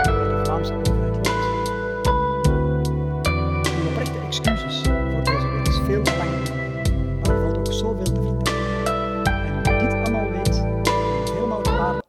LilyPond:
<<
  \new Staff \with { instrumentName = "Clean electric guitar" } { \time 6/8 \key g \major \tempo 4. = 50 e''4. b'4 b'8~ | b'8 r8 d''4. e''8~ | e''8 d''4 e''4 r8 | r4. d''8 e''8 g''8 |
g''4. b'4 b'8 | }
  \new Staff \with { instrumentName = "Tine electric piano" } { \time 6/8 \key g \major <g e' a' bes' b'>4. <g e' a' b'>4. | <d c' e' fis' bes' b'>4. <d c' e' fis' b'>4. | <c c' e' b'>4. <c c' e' c''>4. | <g e' a' b'>4. <g e' a' d''>4. |
<g e' a' d''>4. <g e' a' d''>4. | }
  \new Staff \with { instrumentName = "Analog synth pad" } { \time 6/8 \key g \major << { b'2.~ | b'2. | r2. | b'2.~ |
b'2. | } \\ { <g e' a'>2. | <d c' e' fis'>2. | <c g c'>2. | <g a'>2.~ |
<g a'>2. | } >> }
  \new Staff \with { instrumentName = "Fingered electric bass" } { \clef bass \time 6/8 \key g \major g,,4 a,,4. cis,8 | d,4 e,4. b,,8 | c,4 d,4. fis,,8 | g,,4 b,,4. fis,,8 |
g,,4 a,,4. cis,8 | }
  \new DrumStaff \with { instrumentName = "Drums" } \drummode { \time 6/8 <hh bd>8 hh8 <hh bd>8 <hh sn>8 hh8 <hh bd>8 | <hh bd>8 hh8 hh8 <hh sn>8 hh8 <hh bd>8 | <hh bd>8 hh8 <hh bd>8 <hh sn>8 hh8 <hh bd>8 | <hh bd>8 hh8 hh8 <hh sn>8 hh8 <hh bd>8 |
<hh bd>8 hh8 <hh bd>8 <hh sn>8 hh8 <hh bd>8 | }
>>